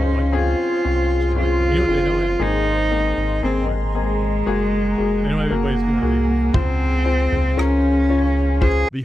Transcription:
0.00 0.55 C#2 medium
0.00 2.42 C#3 soft
0.00 2.42 G#3 medium
0.00 0.32 C4 medium
0.00 0.33 C#4 medium
0.00 0.35 C#4 medium
0.00 2.42 D#4 medium
0.00 0.85 F4 medium
0.00 8.89 G#4 medium
0.00 2.36 C5 medium
0.00 2.42 C5 medium
0.00 2.36 F5 medium
0.00 2.37 C6 medium
0.32 0.82 C4 medium
0.32 0.82 C#4 medium
0.32 1.37 F4 medium
0.32 0.82 G#4 medium
0.84 1.85 C2 medium
0.84 1.34 C4 medium
0.84 1.34 C#4 soft
0.84 1.34 F4 medium
1.36 1.86 C4 medium
1.36 1.86 C#4 medium
1.36 1.86 F4 medium
1.36 2.42 F4 medium
1.88 2.36 F#1 medium
1.88 2.37 C4 medium
1.88 2.37 C#4 soft
1.88 2.38 F4 medium
2.39 3.13 G#1 loud
2.39 3.91 G#2 soft
2.39 2.89 A#3 medium
2.39 2.89 C4 medium
2.39 3.44 D#4 medium
2.39 2.89 G#4 medium
2.39 4.44 D#5 medium
2.39 6.50 A#5 medium
2.39 4.44 C6 medium
2.91 3.40 A#3 medium
2.91 3.41 C4 medium
2.91 3.41 D#4 medium
3.17 3.41 G#1 medium
3.43 4.43 G#1 medium
3.43 3.92 A#3 medium
3.43 3.92 C4 medium
3.43 3.64 C4 medium
3.43 3.92 G#4 medium
3.95 5.53 G#3 medium
3.95 4.44 A#3 medium
3.95 4.44 C4 medium
3.95 4.44 G#4 medium
4.46 4.95 F#1 medium
4.46 4.96 A#3 medium
4.46 4.96 F#4 medium
4.46 4.96 G#4 medium
4.46 6.52 F#5 medium
4.46 8.89 G#5 medium
4.98 5.47 F1 medium
4.98 5.48 A#3 medium
4.98 5.48 F#4 soft
4.98 5.48 G#4 medium
5.50 5.99 F#1 medium
5.50 5.99 A#3 medium
5.50 6.56 A#3 medium
5.50 6.00 F#4 medium
5.50 6.00 A#4 medium
6.02 6.51 C2 medium
6.02 6.51 A#3 medium
6.02 6.51 F#4 medium
6.02 6.52 G#4 medium
6.54 7.28 C#2 loud
6.54 8.06 C#3 medium
6.54 7.03 C4 medium
6.54 7.60 C4 medium
6.54 7.03 F4 medium
6.54 7.04 C5 medium
6.54 8.89 F5 medium
6.54 8.89 C6 medium
6.54 kick medium
6.54 floor tom loud
7.05 7.55 C4 medium
7.05 7.55 F4 medium
7.05 7.55 C5 medium
7.32 7.56 C#2 medium
7.32 floor tom medium
7.57 8.84 C#2 medium
7.57 8.07 C#4 medium
7.57 8.62 C#4 medium
7.57 8.07 F4 medium
7.57 8.07 A#4 medium
7.57 cross-stick medium
8.09 8.59 C#4 medium
8.09 8.59 F4 medium
8.09 8.59 C#5 medium
8.61 8.89 C#4 medium
8.61 8.89 F4 medium
8.61 8.89 G#4 medium
8.61 8.89 C5 loud
8.61 kick medium
8.61 floor tom medium

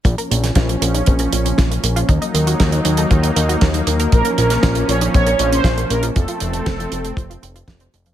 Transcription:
0.05 0.15 A#1 loud
0.05 2.07 F3 medium
0.05 0.16 A#3 medium
0.05 6.12 A#3 medium
0.05 2.07 C#4 medium
0.05 kick loud
0.05 closed hi-hat medium
0.18 0.25 A#4 medium
0.18 closed hi-hat soft
0.31 0.51 A#1 medium
0.31 0.42 A#2 medium
0.31 closed hi-hat medium
0.44 0.50 C#4 medium
0.44 snare soft
0.44 closed hi-hat soft
0.55 0.76 A#1 loud
0.55 0.68 F4 medium
0.55 kick medium
0.55 snare loud
0.55 closed hi-hat medium
0.69 0.76 A#3 medium
0.69 closed hi-hat medium
0.82 1.02 A#1 medium
0.82 0.88 A#3 medium
0.82 closed hi-hat loud
0.94 1.05 D#4 medium
0.94 closed hi-hat soft
1.06 1.28 A#1 loud
1.06 1.18 C4 medium
1.06 kick medium
1.06 closed hi-hat medium
1.19 1.26 A#4 medium
1.19 closed hi-hat medium
1.33 1.53 A#1 medium
1.33 1.44 A#2 medium
1.33 closed hi-hat medium
1.45 1.52 C#4 medium
1.45 closed hi-hat medium
1.58 1.79 A#1 loud
1.58 1.70 F4 medium
1.58 kick medium
1.58 snare loud
1.58 closed hi-hat medium
1.71 1.77 A#3 medium
1.71 closed hi-hat medium
1.83 2.04 A#1 medium
1.83 1.90 A#3 medium
1.83 closed hi-hat loud
1.96 2.07 F4 loud
1.96 closed hi-hat medium
2.09 2.19 D#2 loud
2.09 4.10 F#3 medium
2.09 2.20 D#4 medium
2.09 4.10 D#4 medium
2.09 kick loud
2.09 closed hi-hat medium
2.22 2.28 D#5 medium
2.22 closed hi-hat soft
2.34 2.55 D#2 medium
2.34 2.45 D#3 medium
2.34 closed hi-hat loud
2.47 2.54 F#4 medium
2.47 closed hi-hat medium
2.60 2.80 D#2 loud
2.60 2.72 A#4 medium
2.60 kick loud
2.60 snare loud
2.60 closed hi-hat medium
2.72 2.79 D#4 medium
2.72 closed hi-hat medium
2.85 3.06 D#2 medium
2.85 2.92 D#4 medium
2.85 closed hi-hat medium
2.97 3.09 A4 medium
2.97 closed hi-hat medium
3.11 3.31 D#2 loud
3.11 3.22 F4 medium
3.11 kick loud
3.11 closed hi-hat medium
3.23 3.30 D#5 medium
3.23 closed hi-hat medium
3.36 3.56 D#2 medium
3.36 3.47 D#3 medium
3.36 closed hi-hat loud
3.49 3.55 F#4 medium
3.49 closed hi-hat medium
3.61 3.82 D#2 loud
3.61 3.74 A#4 medium
3.61 kick loud
3.61 snare loud
3.61 closed hi-hat medium
3.74 3.81 D#4 medium
3.74 closed hi-hat medium
3.87 4.07 D#2 medium
3.87 3.94 D#4 medium
3.87 closed hi-hat medium
4.00 4.11 A#4 loud
4.00 closed hi-hat medium
4.12 4.23 A#1 loud
4.12 8.14 F3 medium
4.12 4.23 A#3 medium
4.12 6.14 C#4 medium
4.12 4.37 A#4 loud
4.12 kick loud
4.12 closed hi-hat medium
4.25 4.32 A#4 medium
4.25 closed hi-hat medium
4.38 4.58 A#1 medium
4.38 4.49 A#2 medium
4.38 4.90 A#4 loud
4.38 closed hi-hat medium
4.50 4.57 C#4 medium
4.50 snare soft
4.50 closed hi-hat medium
4.63 4.84 A#1 loud
4.63 4.75 F4 loud
4.63 kick loud
4.63 snare loud
4.63 closed hi-hat medium
4.75 4.82 A#3 medium
4.75 closed hi-hat medium
4.88 5.09 A#1 medium
4.88 4.95 A#3 medium
4.88 5.00 C#5 loud
4.88 closed hi-hat medium
5.01 5.12 D#4 medium
5.01 closed hi-hat medium
5.14 5.35 A#1 medium
5.14 5.25 C4 medium
5.14 5.50 C#5 loud
5.14 kick loud
5.14 closed hi-hat medium
5.27 5.33 A#4 medium
5.27 closed hi-hat medium
5.39 5.60 A#1 medium
5.39 5.50 A#2 medium
5.39 closed hi-hat medium
5.52 5.59 C#4 medium
5.52 5.92 C5 loud
5.52 closed hi-hat medium
5.64 5.85 A#1 loud
5.64 5.77 F4 medium
5.64 kick loud
5.64 snare loud
5.64 closed hi-hat medium
5.77 5.84 A#3 medium
5.77 closed hi-hat medium
5.90 6.11 A#1 medium
5.90 5.97 A#3 medium
5.90 6.02 A#4 medium
5.90 closed hi-hat medium
6.03 6.14 F4 loud
6.03 closed hi-hat medium
6.16 6.26 F1 loud
6.16 6.27 F3 medium
6.16 8.14 A3 medium
6.16 8.14 C4 medium
6.16 7.64 A4 loud
6.16 kick loud
6.16 closed hi-hat medium
6.28 6.35 F4 medium
6.28 closed hi-hat medium
6.40 6.62 F1 medium
6.40 6.52 F2 medium
6.40 closed hi-hat medium
6.53 6.60 A3 medium
6.53 closed hi-hat medium
6.66 6.87 F1 loud
6.66 6.79 C4 loud
6.66 kick loud
6.66 snare loud
6.66 closed hi-hat medium
6.79 6.86 F3 medium
6.79 closed hi-hat soft
6.92 7.12 F1 medium
6.92 6.99 F3 medium
6.92 closed hi-hat medium
7.05 7.16 A3 medium
7.05 closed hi-hat medium
7.17 7.38 F1 medium
7.17 7.28 F3 medium
7.17 kick loud
7.17 closed hi-hat medium
7.30 7.37 F4 medium
7.30 closed hi-hat soft
7.43 7.63 F1 medium
7.43 7.54 C4 medium
7.43 closed hi-hat medium
7.55 7.66 F4 medium
7.55 closed hi-hat soft
7.68 7.88 F1 loud
7.68 7.79 F3 loud
7.68 kick loud
7.68 snare loud
7.68 closed hi-hat medium
7.80 7.93 C4 medium
7.80 closed hi-hat medium
7.94 8.14 F1 medium
7.94 8.05 A3 medium
7.94 closed hi-hat medium
8.06 8.14 F3 loud
8.06 closed hi-hat soft

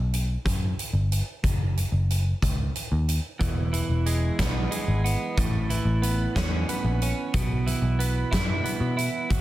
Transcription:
0.00 0.36 B1 medium
0.14 closed hi-hat medium
0.45 0.72 F#2 medium
0.45 kick medium
0.45 closed hi-hat medium
0.79 closed hi-hat medium
0.93 1.20 G1 medium
1.12 closed hi-hat medium
1.43 1.84 F#1 medium
1.43 kick loud
1.43 closed hi-hat medium
1.77 closed hi-hat soft
1.92 2.33 F#1 medium
2.10 closed hi-hat soft
2.42 2.69 C#2 medium
2.42 kick medium
2.42 closed hi-hat medium
2.76 closed hi-hat medium
2.92 3.18 D#2 medium
3.09 closed hi-hat medium
3.39 3.81 E1 medium
3.39 5.04 E2 medium
3.39 kick loud
3.39 closed hi-hat medium
3.73 5.70 E3 medium
3.73 closed hi-hat medium
3.89 4.30 E1 medium
4.06 4.70 G#3 medium
4.06 closed hi-hat medium
4.39 4.66 B1 medium
4.39 5.04 B3 medium
4.39 kick medium
4.39 snare loud
4.39 closed hi-hat medium
4.71 5.37 G#3 medium
4.71 closed hi-hat medium
4.88 5.15 G#1 medium
5.04 5.41 B3 medium
5.04 closed hi-hat medium
5.37 5.78 A1 medium
5.37 7.02 A2 medium
5.37 kick loud
5.37 closed hi-hat medium
5.70 7.34 E3 medium
5.70 closed hi-hat medium
5.85 6.26 A1 medium
6.02 6.68 B3 medium
6.02 closed hi-hat medium
6.36 6.63 E2 loud
6.36 7.01 C#4 medium
6.36 kick medium
6.36 snare loud
6.36 closed hi-hat medium
6.69 7.34 B3 medium
6.69 closed hi-hat medium
6.84 7.11 A#1 medium
7.02 7.35 C#4 medium
7.02 closed hi-hat medium
7.34 7.75 B1 medium
7.34 8.98 B2 medium
7.34 kick medium
7.34 closed hi-hat medium
7.66 9.29 E3 medium
7.66 closed hi-hat soft
7.82 8.23 B1 medium
7.99 8.63 B3 medium
7.99 closed hi-hat medium
8.31 8.59 F#2 medium
8.31 8.96 E4 medium
8.31 kick medium
8.31 snare loud
8.31 closed hi-hat medium
8.64 9.30 B3 medium
8.64 closed hi-hat medium
8.80 9.08 B2 medium
8.97 9.30 E4 medium
8.97 closed hi-hat medium
9.30 9.40 F#1 medium
9.30 9.40 F#3 medium
9.30 kick loud
9.30 closed hi-hat medium

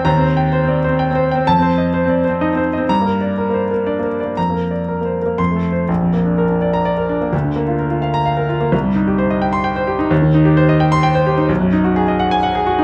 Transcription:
0.05 1.42 D#2 medium
0.05 0.30 A#5 medium
0.17 0.35 C4 medium
0.21 0.46 C5 medium
0.37 0.62 G5 medium
0.53 0.78 C5 medium
0.65 0.83 C4 medium
0.65 0.84 D5 soft
0.84 1.07 C4 medium
0.84 1.09 C5 medium
0.99 1.24 G5 medium
1.11 1.30 C4 medium
1.15 1.40 C5 medium
1.31 1.47 C4 medium
1.31 1.47 G5 medium
1.47 2.86 F2 medium
1.47 1.72 A5 medium
1.58 1.77 C4 medium
1.58 1.87 C5 medium
1.78 2.03 D#5 medium
1.94 2.19 C5 medium
2.05 2.24 C4 medium
2.05 2.25 D5 medium
2.24 2.50 C5 medium
2.29 2.48 C4 medium
2.41 2.60 D#4 medium
2.41 2.67 D#5 medium
2.53 2.72 C4 medium
2.53 2.83 C5 medium
2.73 2.89 D#5 medium
2.78 2.90 C4 medium
2.89 4.33 G2 medium
2.89 3.15 A#5 medium
3.01 3.21 A#3 medium
3.01 3.31 A#4 medium
3.21 3.47 D5 medium
3.38 3.64 A#4 medium
3.50 3.69 A#3 soft
3.54 3.70 C5 soft
3.71 3.94 A#3 soft
3.71 3.97 A#4 soft
3.86 4.06 D4 medium
3.86 4.13 D5 medium
3.99 4.19 A#3 soft
4.04 4.30 A#4 medium
4.20 4.37 D5 medium
4.25 4.37 A#3 soft
4.37 5.35 F2 medium
4.37 4.64 A#5 medium
4.50 4.70 A#3 soft
4.54 4.81 A#4 soft
4.71 4.98 D5 soft
4.89 5.15 A#4 medium
5.01 5.21 A#3 soft
5.01 5.22 C5 soft
5.22 5.39 A#3 soft
5.22 5.39 A#4 soft
5.38 5.87 F2 medium
5.38 5.65 C6 medium
5.51 5.71 A3 soft
5.56 5.83 A4 soft
5.72 5.89 C5 medium
5.88 7.29 A#1 medium
6.01 6.21 F2 soft
6.14 6.33 A#3 medium
6.25 6.45 D4 medium
6.38 6.57 A#4 medium
6.49 6.68 D4 medium
6.61 6.81 D5 medium
6.73 6.93 A#5 medium
6.85 7.04 D5 medium
6.97 7.16 A#4 medium
7.09 7.28 D4 medium
7.21 7.33 A#3 medium
7.33 8.69 D2 medium
7.45 7.63 D3 soft
7.56 7.75 A#3 medium
7.68 7.87 F4 medium
7.79 7.98 A#4 medium
7.90 8.10 F4 medium
8.02 8.21 F5 medium
8.14 8.33 A#5 medium
8.26 8.45 F5 medium
8.37 8.56 A#4 medium
8.49 8.68 F4 medium
8.61 8.73 A#3 medium
8.72 10.07 C2 medium
8.84 9.03 G2 medium
8.95 9.14 D#4 medium
9.07 9.26 G4 medium
9.18 9.38 C5 medium
9.30 9.49 D#5 medium
9.42 9.61 G5 medium
9.53 9.72 C6 medium
9.64 9.83 G5 medium
9.76 9.95 C5 medium
9.87 10.06 G4 medium
9.99 10.11 D#4 medium
10.11 11.45 D#2 medium
10.22 10.41 D#3 medium
10.34 10.53 D#4 medium
10.45 10.64 G4 medium
10.57 10.76 C5 medium
10.69 10.87 D#5 medium
10.80 10.99 G5 medium
10.92 11.10 C6 loud
11.03 11.22 G5 medium
11.15 11.33 C5 medium
11.27 11.45 G4 medium
11.37 11.49 D#4 medium
11.49 12.84 B1 medium
11.61 11.79 F#2 medium
11.73 11.91 D#4 medium
11.84 12.03 F#4 medium
11.96 12.15 G#4 medium
12.08 12.27 D#5 medium
12.20 12.38 F#5 medium
12.31 12.50 G#5 medium
12.43 12.62 F#5 medium
12.55 12.74 G#4 medium
12.66 12.84 F#4 medium
12.78 12.84 D#4 medium

